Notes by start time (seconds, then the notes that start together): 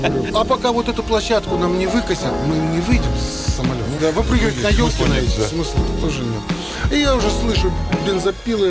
0.05 F3 G#3 A#3 D#4
0.09 G4
1.47 F#3 A3 B3 E4
1.51 G#4
1.87 E5
2.21 F#3 A3 B3 E4 F#5
2.25 G4
2.32 G#4
2.60 G#5
2.91 A#1 D#3 A#3 C4 C#4, kick, closed hi-hat
2.96 G4
3.02 G#4
3.27 closed hi-hat
3.48 kick, closed hi-hat
3.64 finger snap, snare, closed hi-hat
3.84 closed hi-hat
4.00 closed hi-hat
4.19 C2, closed hi-hat
4.34 kick, closed hi-hat
4.70 G#1, kick, closed hi-hat
4.91 closed hi-hat
5.06 finger snap, snare, closed hi-hat
5.27 A#4 C#5, kick, closed hi-hat
5.42 A#4, closed hi-hat
5.64 F4 G#4, closed hi-hat
5.76 F1 F3 G#3 A#3 D#4, kick, closed hi-hat
5.81 G4
5.97 closed hi-hat
6.13 closed hi-hat
6.33 closed hi-hat
6.49 finger snap, snare, closed hi-hat
6.70 closed hi-hat
6.84 kick, closed hi-hat
7.05 G1, closed hi-hat
7.19 F#1 F#3 A3 B3 E4, closed hi-hat
7.23 G#4
7.40 closed hi-hat
7.56 E1 A5, kick, closed hi-hat
7.77 closed hi-hat
7.89 F#3 A3 B3 E4 G#5, finger snap, snare, closed hi-hat
7.94 G#4
8.12 F#5, closed hi-hat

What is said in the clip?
Говорю. А пока вот эту площадку нам не выкосят, мы не выйдем с самолета. Да, выпрыгивать на елки на эти, да. смысла тоже нет. И я уже слышу, бензопилы